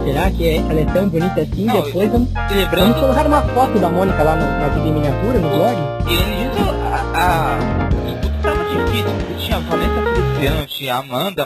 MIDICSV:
0, 0, Header, 1, 8, 480
1, 0, Start_track
1, 0, Tempo, 319489
1, 368, Time_signature, 4, 2, 24, 8
1, 15943, End_track
2, 0, Start_track
2, 0, Title_t, "Trumpet section"
2, 0, Program_c, 0, 61
2, 1312, Note_on_c, 0, 74, 62
2, 1315, Note_on_c, 0, 77, 62
2, 1315, Note_on_c, 0, 80, 74
2, 1318, Note_on_c, 0, 70, 67
2, 1520, Note_off_c, 0, 74, 0
2, 1522, Note_off_c, 0, 77, 0
2, 1522, Note_off_c, 0, 80, 0
2, 1524, Note_off_c, 0, 70, 0
2, 1803, Note_on_c, 0, 70, 71
2, 1803, Note_on_c, 0, 74, 68
2, 1803, Note_on_c, 0, 77, 73
2, 1807, Note_on_c, 0, 79, 78
2, 2007, Note_off_c, 0, 70, 0
2, 2007, Note_off_c, 0, 74, 0
2, 2007, Note_off_c, 0, 77, 0
2, 2009, Note_off_c, 0, 79, 0
2, 3547, Note_on_c, 0, 80, 93
2, 3549, Note_on_c, 0, 70, 87
2, 3550, Note_on_c, 0, 74, 79
2, 3550, Note_on_c, 0, 77, 78
2, 4172, Note_off_c, 0, 80, 0
2, 4173, Note_off_c, 0, 70, 0
2, 4173, Note_off_c, 0, 74, 0
2, 4173, Note_off_c, 0, 77, 0
2, 4198, Note_on_c, 0, 70, 71
2, 4204, Note_on_c, 0, 72, 67
2, 4204, Note_on_c, 0, 75, 64
2, 4206, Note_on_c, 0, 79, 84
2, 4404, Note_off_c, 0, 70, 0
2, 4407, Note_off_c, 0, 72, 0
2, 4407, Note_off_c, 0, 75, 0
2, 4409, Note_off_c, 0, 79, 0
2, 4979, Note_on_c, 0, 70, 79
2, 4979, Note_on_c, 0, 72, 74
2, 4987, Note_on_c, 0, 75, 74
2, 4987, Note_on_c, 0, 79, 89
2, 5104, Note_off_c, 0, 70, 0
2, 5104, Note_off_c, 0, 72, 0
2, 5109, Note_off_c, 0, 75, 0
2, 5109, Note_off_c, 0, 79, 0
2, 6131, Note_on_c, 0, 72, 61
2, 6132, Note_on_c, 0, 69, 73
2, 6133, Note_on_c, 0, 75, 59
2, 6137, Note_on_c, 0, 77, 74
2, 6332, Note_off_c, 0, 69, 0
2, 6332, Note_off_c, 0, 72, 0
2, 6333, Note_off_c, 0, 75, 0
2, 6336, Note_off_c, 0, 77, 0
2, 6893, Note_on_c, 0, 69, 67
2, 6900, Note_on_c, 0, 72, 70
2, 6900, Note_on_c, 0, 77, 77
2, 6903, Note_on_c, 0, 75, 66
2, 7021, Note_off_c, 0, 69, 0
2, 7025, Note_off_c, 0, 72, 0
2, 7025, Note_off_c, 0, 77, 0
2, 7027, Note_off_c, 0, 75, 0
2, 9307, Note_on_c, 0, 77, 83
2, 9309, Note_on_c, 0, 70, 74
2, 9309, Note_on_c, 0, 74, 71
2, 9312, Note_on_c, 0, 68, 73
2, 9429, Note_off_c, 0, 77, 0
2, 9430, Note_off_c, 0, 74, 0
2, 9431, Note_off_c, 0, 70, 0
2, 9433, Note_off_c, 0, 68, 0
2, 11220, Note_on_c, 0, 72, 71
2, 11221, Note_on_c, 0, 69, 70
2, 11221, Note_on_c, 0, 75, 70
2, 11223, Note_on_c, 0, 77, 84
2, 11674, Note_off_c, 0, 69, 0
2, 11674, Note_off_c, 0, 72, 0
2, 11674, Note_off_c, 0, 75, 0
2, 11675, Note_off_c, 0, 77, 0
2, 11696, Note_on_c, 0, 70, 67
2, 11700, Note_on_c, 0, 74, 69
2, 11701, Note_on_c, 0, 77, 87
2, 11702, Note_on_c, 0, 68, 68
2, 11822, Note_off_c, 0, 70, 0
2, 11825, Note_off_c, 0, 74, 0
2, 11825, Note_off_c, 0, 77, 0
2, 11826, Note_off_c, 0, 68, 0
2, 15943, End_track
3, 0, Start_track
3, 0, Title_t, "Alto saxophone"
3, 0, Program_c, 1, 65
3, 12685, Note_on_c, 1, 68, 81
3, 13123, Note_off_c, 1, 68, 0
3, 13193, Note_on_c, 1, 70, 89
3, 13381, Note_on_c, 1, 68, 77
3, 13403, Note_off_c, 1, 70, 0
3, 13653, Note_off_c, 1, 68, 0
3, 14601, Note_on_c, 1, 68, 83
3, 15040, Note_off_c, 1, 68, 0
3, 15110, Note_on_c, 1, 70, 98
3, 15311, Note_on_c, 1, 68, 80
3, 15333, Note_off_c, 1, 70, 0
3, 15578, Note_off_c, 1, 68, 0
3, 15943, End_track
4, 0, Start_track
4, 0, Title_t, "Saxophone section"
4, 0, Program_c, 2, 65
4, 0, Note_on_c, 2, 51, 59
4, 0, Note_on_c, 2, 58, 65
4, 0, Note_on_c, 2, 61, 60
4, 0, Note_on_c, 2, 67, 67
4, 209, Note_off_c, 2, 51, 0
4, 211, Note_off_c, 2, 58, 0
4, 213, Note_off_c, 2, 67, 0
4, 214, Note_off_c, 2, 61, 0
4, 4249, Note_on_c, 2, 67, 69
4, 4251, Note_on_c, 2, 75, 90
4, 4254, Note_on_c, 2, 60, 73
4, 4259, Note_on_c, 2, 70, 76
4, 5129, Note_off_c, 2, 67, 0
4, 5130, Note_off_c, 2, 75, 0
4, 5131, Note_off_c, 2, 60, 0
4, 5133, Note_off_c, 2, 70, 0
4, 5204, Note_on_c, 2, 72, 84
4, 5206, Note_on_c, 2, 67, 72
4, 5209, Note_on_c, 2, 58, 70
4, 5210, Note_on_c, 2, 63, 71
4, 5666, Note_off_c, 2, 72, 0
4, 5667, Note_off_c, 2, 67, 0
4, 5668, Note_off_c, 2, 58, 0
4, 5669, Note_off_c, 2, 63, 0
4, 5709, Note_on_c, 2, 60, 75
4, 5710, Note_on_c, 2, 55, 68
4, 5716, Note_on_c, 2, 63, 69
4, 5722, Note_on_c, 2, 70, 82
4, 6146, Note_off_c, 2, 63, 0
4, 6159, Note_off_c, 2, 55, 0
4, 6159, Note_off_c, 2, 60, 0
4, 6160, Note_on_c, 2, 72, 79
4, 6164, Note_on_c, 2, 63, 78
4, 6165, Note_off_c, 2, 70, 0
4, 6165, Note_on_c, 2, 77, 105
4, 6175, Note_on_c, 2, 69, 84
4, 7104, Note_off_c, 2, 72, 0
4, 7106, Note_off_c, 2, 63, 0
4, 7107, Note_off_c, 2, 77, 0
4, 7112, Note_off_c, 2, 69, 0
4, 7126, Note_on_c, 2, 65, 75
4, 7131, Note_on_c, 2, 60, 77
4, 7131, Note_on_c, 2, 74, 93
4, 7141, Note_on_c, 2, 69, 72
4, 7588, Note_off_c, 2, 65, 0
4, 7590, Note_off_c, 2, 60, 0
4, 7590, Note_off_c, 2, 74, 0
4, 7595, Note_off_c, 2, 69, 0
4, 7650, Note_on_c, 2, 63, 71
4, 7651, Note_on_c, 2, 65, 69
4, 7652, Note_on_c, 2, 57, 73
4, 7658, Note_on_c, 2, 72, 84
4, 8089, Note_off_c, 2, 63, 0
4, 8090, Note_off_c, 2, 57, 0
4, 8090, Note_off_c, 2, 65, 0
4, 8093, Note_off_c, 2, 72, 0
4, 8118, Note_on_c, 2, 65, 74
4, 8121, Note_on_c, 2, 74, 91
4, 8124, Note_on_c, 2, 68, 72
4, 8126, Note_on_c, 2, 58, 74
4, 8984, Note_off_c, 2, 65, 0
4, 8985, Note_off_c, 2, 74, 0
4, 8986, Note_off_c, 2, 68, 0
4, 8988, Note_off_c, 2, 58, 0
4, 9062, Note_on_c, 2, 62, 68
4, 9069, Note_on_c, 2, 56, 66
4, 9071, Note_on_c, 2, 65, 64
4, 9073, Note_on_c, 2, 70, 78
4, 9335, Note_off_c, 2, 62, 0
4, 9338, Note_off_c, 2, 56, 0
4, 9339, Note_off_c, 2, 65, 0
4, 9340, Note_off_c, 2, 70, 0
4, 9371, Note_on_c, 2, 68, 68
4, 9373, Note_on_c, 2, 58, 71
4, 9376, Note_on_c, 2, 65, 72
4, 9382, Note_on_c, 2, 72, 85
4, 9820, Note_off_c, 2, 58, 0
4, 9820, Note_off_c, 2, 68, 0
4, 9822, Note_off_c, 2, 65, 0
4, 9825, Note_off_c, 2, 72, 0
4, 9853, Note_on_c, 2, 56, 60
4, 9856, Note_on_c, 2, 65, 58
4, 9860, Note_on_c, 2, 70, 71
4, 9863, Note_on_c, 2, 62, 60
4, 9920, Note_off_c, 2, 56, 0
4, 9922, Note_off_c, 2, 65, 0
4, 9925, Note_off_c, 2, 70, 0
4, 9927, Note_off_c, 2, 62, 0
4, 10035, Note_on_c, 2, 53, 61
4, 10037, Note_on_c, 2, 68, 72
4, 10039, Note_on_c, 2, 62, 70
4, 10048, Note_on_c, 2, 58, 66
4, 10451, Note_off_c, 2, 53, 0
4, 10452, Note_off_c, 2, 68, 0
4, 10453, Note_off_c, 2, 62, 0
4, 10458, Note_off_c, 2, 58, 0
4, 10515, Note_on_c, 2, 56, 65
4, 10518, Note_on_c, 2, 62, 67
4, 10522, Note_on_c, 2, 65, 69
4, 10526, Note_on_c, 2, 70, 74
4, 10781, Note_off_c, 2, 56, 0
4, 10783, Note_off_c, 2, 62, 0
4, 10785, Note_off_c, 2, 65, 0
4, 10787, Note_off_c, 2, 70, 0
4, 10796, Note_on_c, 2, 69, 73
4, 10805, Note_on_c, 2, 63, 64
4, 10810, Note_on_c, 2, 53, 65
4, 10810, Note_on_c, 2, 60, 63
4, 11732, Note_off_c, 2, 69, 0
4, 11736, Note_off_c, 2, 63, 0
4, 11739, Note_off_c, 2, 53, 0
4, 11739, Note_off_c, 2, 60, 0
4, 15943, End_track
5, 0, Start_track
5, 0, Title_t, "Saxophone section"
5, 0, Program_c, 3, 65
5, 13595, Note_on_c, 3, 56, 96
5, 13602, Note_on_c, 3, 70, 101
5, 13603, Note_on_c, 3, 65, 82
5, 13606, Note_on_c, 3, 62, 88
5, 14235, Note_off_c, 3, 56, 0
5, 14239, Note_off_c, 3, 65, 0
5, 14239, Note_off_c, 3, 70, 0
5, 14240, Note_off_c, 3, 62, 0
5, 15560, Note_on_c, 3, 62, 72
5, 15560, Note_on_c, 3, 70, 88
5, 15564, Note_on_c, 3, 56, 82
5, 15564, Note_on_c, 3, 65, 74
5, 15943, Note_off_c, 3, 56, 0
5, 15943, Note_off_c, 3, 62, 0
5, 15943, Note_off_c, 3, 65, 0
5, 15943, Note_off_c, 3, 70, 0
5, 15943, End_track
6, 0, Start_track
6, 0, Title_t, "Grand piano"
6, 0, Program_c, 4, 0
6, 0, Note_on_c, 4, 55, 51
6, 0, Note_on_c, 4, 58, 44
6, 0, Note_on_c, 4, 61, 46
6, 0, Note_on_c, 4, 65, 57
6, 373, Note_off_c, 4, 58, 0
6, 373, Note_off_c, 4, 65, 0
6, 374, Note_off_c, 4, 55, 0
6, 375, Note_off_c, 4, 61, 0
6, 847, Note_on_c, 4, 56, 51
6, 855, Note_on_c, 4, 62, 49
6, 857, Note_on_c, 4, 60, 49
6, 863, Note_on_c, 4, 65, 58
6, 1567, Note_off_c, 4, 56, 0
6, 1571, Note_off_c, 4, 62, 0
6, 1572, Note_off_c, 4, 60, 0
6, 1575, Note_off_c, 4, 65, 0
6, 3056, Note_on_c, 4, 56, 53
6, 3065, Note_on_c, 4, 65, 62
6, 3067, Note_on_c, 4, 60, 50
6, 3068, Note_on_c, 4, 62, 49
6, 3224, Note_off_c, 4, 56, 0
6, 3229, Note_off_c, 4, 65, 0
6, 3230, Note_off_c, 4, 60, 0
6, 3230, Note_off_c, 4, 62, 0
6, 5452, Note_on_c, 4, 58, 56
6, 5454, Note_on_c, 4, 55, 62
6, 5462, Note_on_c, 4, 62, 52
6, 5468, Note_on_c, 4, 63, 61
6, 6084, Note_off_c, 4, 58, 0
6, 6085, Note_off_c, 4, 55, 0
6, 6090, Note_off_c, 4, 62, 0
6, 6093, Note_off_c, 4, 63, 0
6, 6609, Note_on_c, 4, 55, 52
6, 6611, Note_on_c, 4, 57, 48
6, 6611, Note_on_c, 4, 63, 55
6, 6612, Note_on_c, 4, 60, 48
6, 7328, Note_off_c, 4, 55, 0
6, 7329, Note_off_c, 4, 57, 0
6, 7329, Note_off_c, 4, 63, 0
6, 7330, Note_off_c, 4, 60, 0
6, 11419, Note_on_c, 4, 55, 47
6, 11424, Note_on_c, 4, 60, 42
6, 11426, Note_on_c, 4, 57, 44
6, 11427, Note_on_c, 4, 63, 54
6, 11882, Note_off_c, 4, 60, 0
6, 11894, Note_off_c, 4, 55, 0
6, 11895, Note_on_c, 4, 53, 50
6, 11897, Note_off_c, 4, 57, 0
6, 11897, Note_off_c, 4, 63, 0
6, 11897, Note_on_c, 4, 58, 54
6, 11898, Note_on_c, 4, 62, 47
6, 11899, Note_on_c, 4, 68, 61
6, 11905, Note_on_c, 4, 60, 46
6, 12161, Note_off_c, 4, 53, 0
6, 12162, Note_off_c, 4, 58, 0
6, 12163, Note_off_c, 4, 62, 0
6, 12163, Note_off_c, 4, 68, 0
6, 12166, Note_off_c, 4, 60, 0
6, 13128, Note_on_c, 4, 53, 59
6, 13141, Note_on_c, 4, 58, 55
6, 13142, Note_on_c, 4, 68, 61
6, 13143, Note_on_c, 4, 62, 56
6, 13146, Note_on_c, 4, 60, 52
6, 13300, Note_off_c, 4, 53, 0
6, 13307, Note_off_c, 4, 58, 0
6, 13307, Note_off_c, 4, 62, 0
6, 13307, Note_off_c, 4, 68, 0
6, 13309, Note_off_c, 4, 60, 0
6, 14589, Note_on_c, 4, 53, 53
6, 14592, Note_on_c, 4, 58, 46
6, 14592, Note_on_c, 4, 68, 62
6, 14598, Note_on_c, 4, 60, 53
6, 14601, Note_on_c, 4, 62, 49
6, 14750, Note_off_c, 4, 53, 0
6, 14752, Note_off_c, 4, 58, 0
6, 14752, Note_off_c, 4, 68, 0
6, 14755, Note_off_c, 4, 60, 0
6, 14756, Note_off_c, 4, 62, 0
6, 15943, End_track
7, 0, Start_track
7, 0, Title_t, "Upright bass"
7, 0, Program_c, 5, 32
7, 0, Note_on_c, 5, 34, 77
7, 320, Note_off_c, 5, 34, 0
7, 362, Note_on_c, 5, 34, 82
7, 1277, Note_off_c, 5, 34, 0
7, 1326, Note_on_c, 5, 29, 86
7, 2239, Note_off_c, 5, 29, 0
7, 2287, Note_on_c, 5, 34, 71
7, 3200, Note_off_c, 5, 34, 0
7, 3254, Note_on_c, 5, 29, 71
7, 3976, Note_off_c, 5, 29, 0
7, 4025, Note_on_c, 5, 35, 59
7, 4194, Note_off_c, 5, 35, 0
7, 4212, Note_on_c, 5, 36, 73
7, 5122, Note_off_c, 5, 36, 0
7, 5168, Note_on_c, 5, 31, 82
7, 6080, Note_off_c, 5, 31, 0
7, 6121, Note_on_c, 5, 29, 81
7, 7037, Note_off_c, 5, 29, 0
7, 7094, Note_on_c, 5, 33, 78
7, 8003, Note_off_c, 5, 33, 0
7, 8050, Note_on_c, 5, 34, 72
7, 8962, Note_off_c, 5, 34, 0
7, 9008, Note_on_c, 5, 29, 76
7, 9733, Note_off_c, 5, 29, 0
7, 9791, Note_on_c, 5, 41, 56
7, 9957, Note_off_c, 5, 41, 0
7, 9978, Note_on_c, 5, 34, 75
7, 10885, Note_off_c, 5, 34, 0
7, 10936, Note_on_c, 5, 29, 72
7, 11844, Note_off_c, 5, 29, 0
7, 11885, Note_on_c, 5, 34, 68
7, 12352, Note_off_c, 5, 34, 0
7, 12358, Note_on_c, 5, 38, 83
7, 12828, Note_off_c, 5, 38, 0
7, 12842, Note_on_c, 5, 41, 79
7, 13310, Note_off_c, 5, 41, 0
7, 13324, Note_on_c, 5, 43, 75
7, 13791, Note_off_c, 5, 43, 0
7, 13805, Note_on_c, 5, 41, 75
7, 14271, Note_off_c, 5, 41, 0
7, 14283, Note_on_c, 5, 39, 93
7, 14750, Note_off_c, 5, 39, 0
7, 14768, Note_on_c, 5, 38, 81
7, 15233, Note_off_c, 5, 38, 0
7, 15250, Note_on_c, 5, 36, 84
7, 15714, Note_off_c, 5, 36, 0
7, 15728, Note_on_c, 5, 34, 83
7, 15943, Note_off_c, 5, 34, 0
7, 15943, End_track
8, 0, Start_track
8, 0, Title_t, "Drums"
8, 179, Note_on_c, 9, 46, 35
8, 330, Note_off_c, 9, 46, 0
8, 364, Note_on_c, 9, 46, 41
8, 365, Note_on_c, 9, 36, 28
8, 515, Note_off_c, 9, 46, 0
8, 516, Note_off_c, 9, 36, 0
8, 844, Note_on_c, 9, 42, 50
8, 994, Note_off_c, 9, 42, 0
8, 1322, Note_on_c, 9, 46, 42
8, 1325, Note_on_c, 9, 36, 33
8, 1473, Note_off_c, 9, 46, 0
8, 1475, Note_off_c, 9, 36, 0
8, 1803, Note_on_c, 9, 42, 52
8, 1954, Note_off_c, 9, 42, 0
8, 2110, Note_on_c, 9, 46, 37
8, 2260, Note_off_c, 9, 46, 0
8, 2289, Note_on_c, 9, 36, 29
8, 2293, Note_on_c, 9, 46, 40
8, 2440, Note_off_c, 9, 36, 0
8, 2443, Note_off_c, 9, 46, 0
8, 2770, Note_on_c, 9, 42, 51
8, 2921, Note_off_c, 9, 42, 0
8, 3072, Note_on_c, 9, 46, 33
8, 3222, Note_off_c, 9, 46, 0
8, 3247, Note_on_c, 9, 46, 44
8, 3251, Note_on_c, 9, 36, 33
8, 3398, Note_off_c, 9, 46, 0
8, 3402, Note_off_c, 9, 36, 0
8, 3727, Note_on_c, 9, 42, 49
8, 3877, Note_off_c, 9, 42, 0
8, 4031, Note_on_c, 9, 46, 34
8, 4181, Note_off_c, 9, 46, 0
8, 4212, Note_on_c, 9, 36, 29
8, 4213, Note_on_c, 9, 46, 41
8, 4362, Note_off_c, 9, 36, 0
8, 4363, Note_off_c, 9, 46, 0
8, 4687, Note_on_c, 9, 42, 53
8, 4838, Note_off_c, 9, 42, 0
8, 4985, Note_on_c, 9, 46, 35
8, 5136, Note_off_c, 9, 46, 0
8, 5168, Note_on_c, 9, 46, 41
8, 5169, Note_on_c, 9, 36, 30
8, 5319, Note_off_c, 9, 36, 0
8, 5319, Note_off_c, 9, 46, 0
8, 5647, Note_on_c, 9, 42, 47
8, 5797, Note_off_c, 9, 42, 0
8, 6128, Note_on_c, 9, 36, 30
8, 6131, Note_on_c, 9, 46, 42
8, 6278, Note_off_c, 9, 36, 0
8, 6282, Note_off_c, 9, 46, 0
8, 6608, Note_on_c, 9, 42, 52
8, 6758, Note_off_c, 9, 42, 0
8, 6910, Note_on_c, 9, 46, 33
8, 7060, Note_off_c, 9, 46, 0
8, 7088, Note_on_c, 9, 36, 32
8, 7088, Note_on_c, 9, 46, 42
8, 7239, Note_off_c, 9, 36, 0
8, 7239, Note_off_c, 9, 46, 0
8, 7562, Note_on_c, 9, 42, 52
8, 7712, Note_off_c, 9, 42, 0
8, 7858, Note_on_c, 9, 46, 36
8, 8008, Note_off_c, 9, 46, 0
8, 8046, Note_on_c, 9, 46, 39
8, 8051, Note_on_c, 9, 36, 31
8, 8196, Note_off_c, 9, 46, 0
8, 8201, Note_off_c, 9, 36, 0
8, 8522, Note_on_c, 9, 42, 53
8, 8673, Note_off_c, 9, 42, 0
8, 9012, Note_on_c, 9, 36, 30
8, 9012, Note_on_c, 9, 46, 45
8, 9162, Note_off_c, 9, 46, 0
8, 9163, Note_off_c, 9, 36, 0
8, 9310, Note_on_c, 9, 51, 65
8, 9313, Note_on_c, 9, 36, 70
8, 9460, Note_off_c, 9, 51, 0
8, 9464, Note_off_c, 9, 36, 0
8, 9800, Note_on_c, 9, 46, 37
8, 9802, Note_on_c, 9, 38, 28
8, 9950, Note_off_c, 9, 46, 0
8, 9952, Note_off_c, 9, 38, 0
8, 9979, Note_on_c, 9, 46, 41
8, 9980, Note_on_c, 9, 36, 29
8, 10130, Note_off_c, 9, 36, 0
8, 10130, Note_off_c, 9, 46, 0
8, 10463, Note_on_c, 9, 42, 56
8, 10613, Note_off_c, 9, 42, 0
8, 10936, Note_on_c, 9, 36, 30
8, 10939, Note_on_c, 9, 46, 42
8, 11086, Note_off_c, 9, 36, 0
8, 11089, Note_off_c, 9, 46, 0
8, 11414, Note_on_c, 9, 38, 42
8, 11564, Note_off_c, 9, 38, 0
8, 11575, Note_on_c, 9, 43, 56
8, 11725, Note_off_c, 9, 43, 0
8, 11728, Note_on_c, 9, 43, 67
8, 11879, Note_off_c, 9, 43, 0
8, 11885, Note_on_c, 9, 36, 69
8, 11886, Note_on_c, 9, 49, 72
8, 12035, Note_off_c, 9, 36, 0
8, 12036, Note_off_c, 9, 49, 0
8, 12358, Note_on_c, 9, 44, 61
8, 12358, Note_on_c, 9, 51, 69
8, 12364, Note_on_c, 9, 36, 22
8, 12509, Note_off_c, 9, 44, 0
8, 12509, Note_off_c, 9, 51, 0
8, 12514, Note_off_c, 9, 36, 0
8, 12665, Note_on_c, 9, 51, 45
8, 12815, Note_off_c, 9, 51, 0
8, 12843, Note_on_c, 9, 51, 59
8, 12844, Note_on_c, 9, 36, 24
8, 12993, Note_off_c, 9, 51, 0
8, 12994, Note_off_c, 9, 36, 0
8, 13321, Note_on_c, 9, 44, 60
8, 13321, Note_on_c, 9, 51, 67
8, 13326, Note_on_c, 9, 36, 17
8, 13471, Note_off_c, 9, 44, 0
8, 13471, Note_off_c, 9, 51, 0
8, 13476, Note_off_c, 9, 36, 0
8, 13624, Note_on_c, 9, 51, 46
8, 13626, Note_on_c, 9, 38, 36
8, 13774, Note_off_c, 9, 51, 0
8, 13776, Note_off_c, 9, 38, 0
8, 13808, Note_on_c, 9, 36, 22
8, 13815, Note_on_c, 9, 51, 60
8, 13959, Note_off_c, 9, 36, 0
8, 13966, Note_off_c, 9, 51, 0
8, 14286, Note_on_c, 9, 44, 55
8, 14286, Note_on_c, 9, 51, 76
8, 14288, Note_on_c, 9, 36, 20
8, 14436, Note_off_c, 9, 44, 0
8, 14436, Note_off_c, 9, 51, 0
8, 14439, Note_off_c, 9, 36, 0
8, 14584, Note_on_c, 9, 51, 65
8, 14734, Note_off_c, 9, 51, 0
8, 14768, Note_on_c, 9, 36, 22
8, 14919, Note_off_c, 9, 36, 0
8, 15249, Note_on_c, 9, 44, 62
8, 15249, Note_on_c, 9, 51, 75
8, 15250, Note_on_c, 9, 36, 20
8, 15399, Note_off_c, 9, 44, 0
8, 15399, Note_off_c, 9, 51, 0
8, 15400, Note_off_c, 9, 36, 0
8, 15546, Note_on_c, 9, 51, 47
8, 15696, Note_off_c, 9, 51, 0
8, 15729, Note_on_c, 9, 51, 59
8, 15730, Note_on_c, 9, 36, 24
8, 15880, Note_off_c, 9, 36, 0
8, 15880, Note_off_c, 9, 51, 0
8, 15943, End_track
0, 0, End_of_file